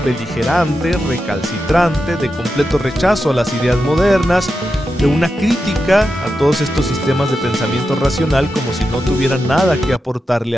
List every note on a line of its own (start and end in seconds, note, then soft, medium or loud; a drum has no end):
0.00 0.42 D3 loud
0.00 0.63 E3 medium
0.00 0.63 A3 medium
0.00 0.14 B3 medium
0.00 0.64 D4 medium
0.00 0.64 E4 medium
0.00 0.89 A4 medium
0.00 0.89 E5 medium
0.00 0.89 D6 medium
0.00 shaker soft
0.04 0.14 B2 medium
0.17 muted clean electric guitar stroke soft
0.17 closed hi-hat medium
0.29 0.39 D2 medium
0.29 0.39 F#3 medium
0.29 shaker soft
0.42 0.61 E2 medium
0.42 0.95 C#4 medium
0.42 0.66 E5 medium
0.42 snare loud
0.42 closed hi-hat medium
0.42 shaker medium
0.54 0.65 A3 medium
0.54 shaker soft
0.66 0.87 D#2 medium
0.66 0.92 E3 medium
0.66 0.93 A3 medium
0.66 0.92 D4 medium
0.66 0.93 E4 medium
0.66 0.91 G#5 medium
0.66 muted clean electric guitar stroke soft
0.66 open hi-hat medium
0.81 0.90 B3 medium
0.81 shaker medium
0.92 1.12 E2 loud
0.92 2.92 G3 medium
0.92 2.92 B3 medium
0.92 1.20 B3 medium
0.92 2.93 D4 medium
0.92 1.00 D#4 medium
0.92 kick loud
0.92 crash medium
0.92 shaker medium
1.00 2.96 E4 medium
1.06 muted clean electric guitar stroke soft
1.06 shaker soft
1.18 1.28 B3 medium
1.18 1.47 C#4 medium
1.18 closed hi-hat medium
1.18 shaker soft
1.31 1.40 E2 loud
1.31 1.41 A3 medium
1.31 shaker soft
1.44 1.70 D4 medium
1.44 snare loud
1.44 closed hi-hat medium
1.44 shaker medium
1.56 1.66 E2 medium
1.56 shaker soft
1.69 1.88 E3 loud
1.69 1.79 B3 medium
1.69 2.48 D4 loud
1.69 kick medium
1.69 closed hi-hat medium
1.69 shaker soft
1.83 shaker soft
1.94 2.14 F#2 medium
1.94 kick medium
1.94 closed hi-hat medium
1.94 shaker medium
2.07 shaker soft
2.20 2.39 E2 medium
2.20 2.30 A3 medium
2.20 closed hi-hat medium
2.20 shaker soft
2.33 closed hi-hat medium
2.33 shaker soft
2.45 2.99 E4 medium
2.45 snare loud
2.45 closed hi-hat medium
2.45 shaker medium
2.58 2.68 E2 medium
2.58 shaker soft
2.70 2.80 A1 medium
2.70 2.81 B3 medium
2.70 kick loud
2.70 open hi-hat medium
2.83 2.93 A#1 medium
2.83 shaker medium
2.95 3.15 B1 loud
2.95 4.95 A3 medium
2.95 4.95 B3 medium
2.95 4.96 D#4 medium
2.95 3.06 D#4 medium
2.95 3.74 D#4 loud
2.95 4.96 F#4 medium
2.95 kick loud
2.95 closed hi-hat medium
2.95 shaker medium
3.09 shaker soft
3.21 3.31 B3 medium
3.21 closed hi-hat medium
3.21 shaker soft
3.34 3.44 B1 medium
3.34 muted clean electric guitar stroke soft
3.34 shaker soft
3.47 snare loud
3.47 closed hi-hat medium
3.47 tambourine medium
3.47 shaker medium
3.60 3.69 B1 loud
3.60 3.70 B3 medium
3.60 shaker soft
3.72 3.92 B2 loud
3.72 4.51 F#4 loud
3.72 muted clean electric guitar stroke soft
3.72 kick loud
3.72 closed hi-hat medium
3.72 shaker soft
3.85 3.95 D4 medium
3.85 shaker soft
3.97 4.17 B1 medium
3.97 kick medium
3.97 closed hi-hat medium
3.97 shaker medium
4.10 4.20 B3 medium
4.10 shaker medium
4.23 4.42 A1 loud
4.23 muted clean electric guitar stroke soft
4.23 kick loud
4.23 closed hi-hat medium
4.23 shaker soft
4.36 4.46 F#3 medium
4.36 shaker soft
4.48 4.85 D#4 loud
4.48 snare loud
4.48 closed hi-hat medium
4.48 tambourine medium
4.48 shaker medium
4.61 4.71 A1 medium
4.61 4.71 A3 medium
4.61 shaker soft
4.74 4.84 D2 medium
4.74 muted clean electric guitar stroke soft
4.74 kick loud
4.74 open hi-hat medium
4.87 4.97 D#2 medium
4.87 4.97 B3 medium
4.87 shaker medium
4.98 5.19 E2 loud
4.98 6.73 G3 medium
4.98 6.74 B3 medium
4.98 5.53 B3 loud
4.98 6.74 D4 medium
4.98 6.74 E4 medium
4.98 6.76 G4 medium
4.98 6.76 E5 medium
4.98 6.76 D6 medium
4.98 kick loud
4.98 closed hi-hat medium
4.98 shaker medium
5.13 muted clean electric guitar stroke soft
5.13 shaker soft
5.25 5.35 B3 medium
5.25 closed hi-hat medium
5.25 shaker soft
5.38 5.47 E2 medium
5.38 5.48 A3 medium
5.38 shaker medium
5.50 6.02 D4 loud
5.50 snare loud
5.50 closed hi-hat medium
5.50 tambourine medium
5.50 shaker medium
5.63 5.77 E2 loud
5.63 shaker soft
5.76 5.95 E3 loud
5.76 5.86 B3 medium
5.76 kick loud
5.76 closed hi-hat medium
5.76 shaker soft
5.88 shaker soft
6.01 6.20 F#2 loud
6.01 6.49 E4 loud
6.01 kick medium
6.01 closed hi-hat medium
6.01 shaker medium
6.14 shaker medium
6.27 6.46 E2 medium
6.27 6.37 A3 medium
6.27 closed hi-hat medium
6.27 shaker soft
6.40 shaker soft
6.52 6.79 E4 loud
6.52 snare loud
6.52 closed hi-hat medium
6.52 tambourine medium
6.52 shaker medium
6.65 6.75 E2 loud
6.65 shaker soft
6.76 6.87 F#2 loud
6.76 8.76 F#3 medium
6.76 8.76 A3 medium
6.76 6.88 B3 medium
6.76 8.77 C#4 medium
6.76 8.77 E4 medium
6.76 9.04 A4 medium
6.76 8.81 A4 loud
6.76 9.04 F#5 medium
6.76 9.04 E6 medium
6.76 kick loud
6.76 open hi-hat medium
6.90 7.00 F2 loud
6.90 shaker medium
7.03 7.22 F#2 loud
7.03 7.13 C#4 medium
7.03 closed hi-hat medium
7.03 shaker medium
7.16 shaker soft
7.28 7.38 B3 medium
7.28 closed hi-hat medium
7.28 shaker soft
7.41 7.51 F#2 loud
7.41 muted clean electric guitar stroke soft
7.41 shaker medium
7.54 snare loud
7.54 closed hi-hat medium
7.54 tambourine medium
7.54 shaker medium
7.67 7.76 F#2 loud
7.67 7.77 B3 medium
7.67 shaker soft
7.79 7.98 F#3 loud
7.79 muted clean electric guitar stroke soft
7.79 closed hi-hat medium
7.79 shaker soft
7.92 8.02 C#4 medium
7.92 shaker soft
8.04 8.24 F#2 loud
8.04 kick medium
8.04 closed hi-hat medium
8.04 shaker medium
8.17 8.27 B3 medium
8.17 shaker medium
8.30 8.49 E2 medium
8.30 muted clean electric guitar stroke soft
8.30 kick loud
8.30 closed hi-hat medium
8.30 shaker soft
8.43 8.53 F#3 medium
8.43 shaker soft
8.55 8.79 A5 medium
8.55 snare loud
8.55 closed hi-hat medium
8.55 tambourine medium
8.55 shaker medium
8.68 8.78 E2 medium
8.68 8.78 A3 medium
8.68 shaker soft
8.81 8.91 E2 medium
8.81 9.04 F#5 medium
8.81 muted clean electric guitar stroke soft
8.81 kick loud
8.81 open hi-hat medium
8.94 9.03 F2 medium
8.94 9.04 B3 medium
8.94 shaker medium
9.05 9.16 F#2 loud
9.05 9.96 C#3 medium
9.05 9.96 F#3 medium
9.05 9.96 A3 medium
9.05 9.96 C#4 medium
9.05 9.96 F#4 medium
9.05 9.96 A4 medium
9.05 9.96 F#5 medium
9.05 9.96 C#6 medium
9.05 kick loud
9.05 crash loud
9.20 muted clean electric guitar stroke soft
9.32 9.42 B3 medium
9.32 closed hi-hat medium
9.44 9.54 F#2 medium
9.44 9.55 A3 medium
9.57 9.76 E2 medium
9.57 snare loud
9.57 closed hi-hat medium
9.57 tambourine medium
9.83 9.96 F#2 loud
9.83 9.93 B3 medium
9.83 9.96 A4 loud
9.83 kick loud
9.83 closed hi-hat medium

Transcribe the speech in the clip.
beligerante, recalcitrante, de completo rechazo a las ideas modernas, de una crítica a todos estos sistemas de pensamiento racional como si no tuvieran nada que aportarle